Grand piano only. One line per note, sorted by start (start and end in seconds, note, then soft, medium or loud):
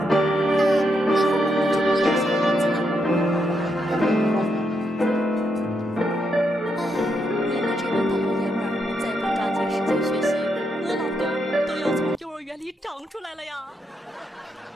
0.00 0.12 A#2 medium
0.00 0.10 A#3 medium
0.00 0.10 D4 medium
0.00 0.12 F4 medium
0.00 0.12 G#4 medium
0.00 0.12 D5 medium
0.10 1.04 D#3 medium
0.10 0.77 A#3 medium
0.10 0.77 D4 medium
0.10 0.78 G4 medium
0.10 0.78 D5 loud
1.07 1.75 A#3 medium
1.07 1.75 D4 medium
1.07 1.75 D#4 medium
1.07 1.75 G4 medium
1.07 1.76 D5 medium
2.05 2.72 A#3 loud
2.05 2.73 C4 loud
2.05 2.73 D#4 medium
2.05 2.73 F4 medium
2.05 2.13 A#4 medium
2.13 2.77 C5 loud
3.03 3.10 G3 medium
3.03 3.70 C4 medium
3.03 3.71 D#4 medium
3.03 3.71 F4 medium
3.03 3.71 C5 medium
3.09 3.73 F3 medium
4.00 4.07 G#3 medium
4.00 4.68 C4 medium
4.00 4.69 D#4 medium
4.00 4.69 F4 medium
4.00 4.69 C5 medium
4.07 4.71 A3 medium
4.99 5.66 A3 medium
4.99 5.66 C4 medium
4.99 5.66 D#4 medium
4.99 5.67 F4 medium
4.99 5.06 B4 medium
5.07 5.70 C5 medium
5.96 6.91 A#1 soft
5.96 6.90 A#2 soft
5.96 6.91 A#3 soft
5.96 6.92 D4 soft
5.96 6.92 F4 soft
5.96 6.93 C5 soft
5.96 6.95 A5 soft
6.92 7.88 D2 soft
6.92 7.88 D3 soft
6.92 7.89 A#3 soft
6.92 7.90 D4 soft
6.92 7.91 F4 soft
6.92 7.92 F#4 soft
6.92 7.92 C5 medium
7.91 9.84 G1 soft
7.91 9.85 G2 soft
7.91 9.84 A#3 soft
7.91 9.84 D4 soft
7.91 9.85 F4 soft
7.91 9.85 G4 soft
7.91 9.86 A#4 medium
9.23 9.54 G5 soft
9.56 9.86 A#5 soft
9.86 11.81 D#2 soft
9.86 11.81 D#3 soft
9.86 11.80 A#3 soft
9.86 11.80 D#4 soft
9.86 11.81 F4 soft
9.86 9.95 F#4 soft
9.91 11.82 C5 soft
9.96 11.85 G4 soft
11.84 12.15 F1 soft
11.84 12.15 F2 soft
11.84 12.15 A#3 soft
11.84 12.15 D#4 soft
11.84 12.15 F4 soft
11.84 12.15 G4 soft
11.88 12.15 C5 soft